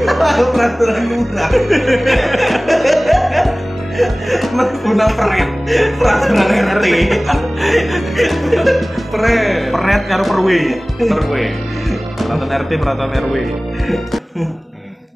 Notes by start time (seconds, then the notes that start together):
Already playing: D#2 D#3 G3 A#3 C#4 D#4 G4 A#4
0.04 G4
0.20 A#4, closed hi-hat
0.53 C#4 D#4 G4 C#5, snare, closed hi-hat
0.85 G3 A#3 C#4 A#4, closed hi-hat
1.01 C#5
1.17 G1 A#4, closed hi-hat
1.49 G#1 G#2 F#3 B3 D#4 F#4 G4 A#4 C#5, kick, closed hi-hat
1.58 G#4
1.83 B4, closed hi-hat
1.99 C#5
2.15 D#5, kick, closed hi-hat
2.48 A#3 D#4 F#4 G#4 C#5, snare, clap, closed hi-hat
2.54 B3
2.80 F#3 B3 A#4 D#5, closed hi-hat
2.96 B4
3.12 F1 G#4, kick, closed hi-hat
3.42 F#1 E3 G#3 A#3 C#4 E4 F#4 A#4, kick, closed hi-hat
3.77 E4, closed hi-hat
3.93 F#4
4.09 G#4, kick, closed hi-hat
4.41 C#4 E4 F#4 A#4, snare, clap, closed hi-hat
4.75 G#4, closed hi-hat
5.06 C2, kick, closed hi-hat
5.38 C#2 C#3 F3 B3 C#4 D#4 F4 G#4 B4, kick, closed hi-hat
5.72 closed hi-hat
6.03 B4, kick, closed hi-hat
6.19 C#5
6.36 C#4 F4 G#4 A#4 B4, snare, clap, closed hi-hat
6.44 B4
6.69 G#4, closed hi-hat
6.86 B4
7.00 D2 C#3 F3 B3 G#4, kick, closed hi-hat
7.26 C#5
7.33 D#2 C#3 D#3 G3 A#3 C#4 D#4 G4 A#4, kick, closed hi-hat
7.65 D#5, closed hi-hat
7.98 C#5, closed hi-hat
8.15 G4
8.29 E2 D3 E3 G#3 B3 D4 E4 G#4 B4, snare, clap
8.64 G#4, snare
8.80 E4, snare
8.95 G#1, snare
9.26 A1 A2 G3 B3 C4 E4 G4 A4 B4, kick, crash
9.34 C4
9.60 closed hi-hat
9.93 C5, kick, closed hi-hat
10.24 C4 E4 G4 A4, snare, clap, closed hi-hat
10.33 B4
10.57 closed hi-hat
10.88 G#1 G4, kick, closed hi-hat
11.20 A1 A2 F3 C4 D4 F4 A4 D5 E5, kick, closed hi-hat
11.54 closed hi-hat
11.86 kick, closed hi-hat
12.18 F1 G3 A3 C4 D#4 F4 A4, snare, clap, closed hi-hat
12.51 closed hi-hat
12.82 A1, kick, closed hi-hat
13.14 A#1 A#2 D3 F3 A#3 C4 D4 F4 A4, kick, closed hi-hat
13.47 closed hi-hat
13.79 A#4, kick, closed hi-hat
14.11 A#3 D4 F4 G4 A#4, snare, clap, closed hi-hat